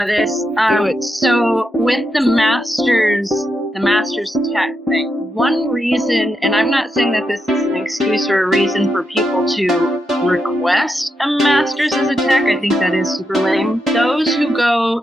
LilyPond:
\new Staff \with { instrumentName = "Analog polysynth" } { \time 4/4 \key d \minor \tempo 4 = 115 r16 <c' d' f'>8. r16 <c' d' g'>8. r16 <c' d' f'>8. r16 <c' d' e'>8. | r16 <c' d' e'>8. r16 <c' d' f'>8. r16 <c' d' g'>8. r16 <c' d' f'>8. | r16 <c' d' e'>8. r16 <c' d' e'>8. r16 <c' d' e'>8. r16 <c' d' e'>8. | r16 <c' d' e'>8. r16 <c' d' g'>8. r16 <c' d' e'>8. r16 <c' d' g'>8. |
r16 <c' d' f'>8. r8 <c' d' f'>8. r16 <c' d' f'>8 r16 <c' d' f'>8.~ | <c' d' f'>8 r4 r16 <c' d' g'>8. r16 <c' d' g'>16 r16 <c' d' f'>16 <c' d' f'>8 | r16 <c' d' e'>8. r8 <c' d' e'>8. r16 <c' d' e'>8 r16 <c' d' e'>8. | }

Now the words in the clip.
of this. Um, Do it. So with the masters, the masters tech thing, one reason, and I'm not saying that this is an excuse or a reason for people to request a master's as a tech. I think that is super lame. Those who go